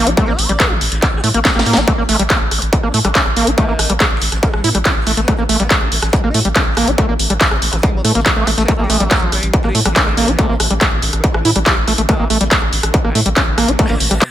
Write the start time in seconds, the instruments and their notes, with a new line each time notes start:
0.07 analog synth bass A1, acid bass E4, closed hi-hat
0.17 acid bass A3, kick, closed hi-hat
0.28 analog synth bass A1, acid bass A#3
0.39 analog synth bass A1, open hi-hat
0.49 analog synth bass A1, acid bass G3, closed hi-hat
0.60 acid bass A3, kick, clap, closed hi-hat
0.71 analog synth bass A1
0.81 analog synth bass A1, open hi-hat
0.92 analog synth bass A1, closed hi-hat
1.02 kick, clap, closed hi-hat
1.13 analog synth bass A1
1.24 analog synth bass A2, acid bass A3, open hi-hat
1.34 analog synth bass A1, acid bass A#3, closed hi-hat
1.45 kick, snare, clap, closed hi-hat
1.56 analog synth bass A1, acid bass A#3, snare
1.66 analog synth bass A2, acid bass A#3, open hi-hat
1.73 analog synth bass A1, acid bass E4, snare, closed hi-hat
1.88 acid bass A3, kick, closed hi-hat
1.98 analog synth bass A1, acid bass A#3
2.09 analog synth bass A1, acid bass A3, cross-stick, open hi-hat
2.19 analog synth bass A1, acid bass G3, closed hi-hat
2.30 kick, cross-stick, clap, closed hi-hat
2.41 analog synth bass A1
2.51 analog synth bass A1, cross-stick, open hi-hat
2.62 analog synth bass A1, closed hi-hat
2.73 kick, closed hi-hat
2.83 analog synth bass A1, acid bass A#3, cross-stick
2.94 analog synth bass A2, acid bass A3, open hi-hat
3.05 analog synth bass A1, acid bass G3, cross-stick, closed hi-hat
3.15 acid bass C#4, kick, clap, closed hi-hat
3.26 analog synth bass A1, cross-stick
3.36 analog synth bass A1, acid bass A#3, open hi-hat
3.47 analog synth bass A1, acid bass E4, closed hi-hat
3.58 acid bass A3, kick, cross-stick, closed hi-hat
3.68 analog synth bass A1, acid bass A#3
3.79 analog synth bass A1, cross-stick, open hi-hat
3.90 analog synth bass A1, acid bass G3, closed hi-hat
4.00 acid bass A3, kick, cross-stick, clap, closed hi-hat
4.11 analog synth bass A1
4.22 analog synth bass A1, open hi-hat
4.32 analog synth bass A1, cross-stick, closed hi-hat
4.43 kick, closed hi-hat
4.53 analog synth bass A1, cross-stick
4.64 analog synth bass A2, acid bass E4, open hi-hat
4.75 analog synth bass A1, acid bass G3, cross-stick, closed hi-hat
4.85 kick, clap, closed hi-hat
4.96 analog synth bass A1
5.07 analog synth bass A1, acid bass A3, cross-stick, open hi-hat
5.17 analog synth bass A1, acid bass A3, closed hi-hat
5.28 acid bass A3, kick, cross-stick, closed hi-hat
5.39 analog synth bass A1, acid bass A#3
5.49 analog synth bass A1, acid bass A3, cross-stick, open hi-hat
5.60 analog synth bass A1, acid bass G3, closed hi-hat
5.71 kick, clap, closed hi-hat
5.81 analog synth bass A1, cross-stick
5.92 analog synth bass A1, open hi-hat
6.02 analog synth bass A1, cross-stick, closed hi-hat
6.13 kick, closed hi-hat
6.24 analog synth bass A1, acid bass A#3, cross-stick
6.34 analog synth bass A2, acid bass A3, open hi-hat
6.45 analog synth bass A1, acid bass G3, closed hi-hat
6.56 acid bass C#4, kick, cross-stick, clap, closed hi-hat
6.66 analog synth bass A1
6.77 analog synth bass A1, acid bass A#3, cross-stick, open hi-hat
6.88 analog synth bass A1, acid bass E4, closed hi-hat
6.98 acid bass A3, kick, cross-stick, closed hi-hat
7.09 analog synth bass A1, acid bass A#3
7.19 analog synth bass A1, open hi-hat
7.30 analog synth bass A1, acid bass G3, cross-stick, closed hi-hat
7.41 acid bass A3, kick, clap, closed hi-hat
7.51 analog synth bass A1, cross-stick
7.62 analog synth bass A1, open hi-hat
7.73 analog synth bass A1, cross-stick, closed hi-hat
7.83 kick, closed hi-hat
7.94 analog synth bass A1
8.05 analog synth bass A2, acid bass A3, cross-stick, open hi-hat
8.15 analog synth bass A1, acid bass A#3, closed hi-hat
8.26 kick, cross-stick, clap, closed hi-hat
8.36 analog synth bass A1, acid bass A3
8.47 analog synth bass A1, acid bass A3, cross-stick, open hi-hat
8.58 analog synth bass A1, acid bass A3, closed hi-hat
8.68 acid bass A3, kick, closed hi-hat
8.79 analog synth bass A1, acid bass A#3
8.90 analog synth bass A1, acid bass A3, cross-stick, open hi-hat
9.00 analog synth bass A1, acid bass G3, closed hi-hat
9.11 kick, cross-stick, clap, closed hi-hat
9.22 analog synth bass A1
9.32 analog synth bass A1, cross-stick, open hi-hat
9.43 analog synth bass A1, closed hi-hat
9.54 kick, closed hi-hat
9.64 analog synth bass A1, acid bass A#3, cross-stick
9.75 analog synth bass A2, acid bass A3, open hi-hat
9.85 analog synth bass A1, acid bass G3, cross-stick, closed hi-hat
9.96 acid bass C#4, kick, clap, closed hi-hat
10.07 analog synth bass A1, cross-stick
10.17 analog synth bass A1, acid bass A#3, open hi-hat
10.28 analog synth bass A1, acid bass E4, closed hi-hat
10.39 acid bass A3, kick, cross-stick, closed hi-hat
10.49 analog synth bass A1, acid bass A#3
10.60 analog synth bass A1, cross-stick, open hi-hat
10.71 analog synth bass A1, acid bass G3, closed hi-hat
10.81 acid bass A3, kick, cross-stick, clap, closed hi-hat
10.92 analog synth bass A1
11.02 analog synth bass A1, open hi-hat
11.13 analog synth bass A1, cross-stick, closed hi-hat
11.24 kick, closed hi-hat
11.34 analog synth bass A1, cross-stick
11.45 analog synth bass A2, acid bass E4, open hi-hat
11.56 analog synth bass A1, acid bass G3, cross-stick, closed hi-hat
11.66 kick, clap, closed hi-hat
11.77 analog synth bass A1
11.88 analog synth bass A1, acid bass A3, cross-stick, open hi-hat
11.98 analog synth bass A1, acid bass A3, closed hi-hat
12.09 acid bass A3, kick, cross-stick, closed hi-hat
12.19 analog synth bass A1, acid bass A#3
12.30 analog synth bass A1, acid bass A3, cross-stick, open hi-hat
12.41 analog synth bass A1, acid bass G3, closed hi-hat
12.51 kick, clap, closed hi-hat
12.62 analog synth bass A1, cross-stick
12.73 analog synth bass A1, open hi-hat
12.83 analog synth bass A1, cross-stick, closed hi-hat
12.94 kick, closed hi-hat
13.05 analog synth bass A1, acid bass A#3, cross-stick
13.15 analog synth bass A2, acid bass A3, open hi-hat
13.26 analog synth bass A1, acid bass G3, closed hi-hat
13.36 acid bass C#4, kick, cross-stick, clap, closed hi-hat
13.47 analog synth bass A1
13.58 analog synth bass A1, acid bass A#3, cross-stick, open hi-hat
13.68 analog synth bass A1, acid bass E4, closed hi-hat
13.79 acid bass A3, kick, cross-stick, closed hi-hat
13.90 analog synth bass A1, acid bass A#3
14.00 analog synth bass A1, open hi-hat
14.11 analog synth bass A1, acid bass G3, cross-stick, closed hi-hat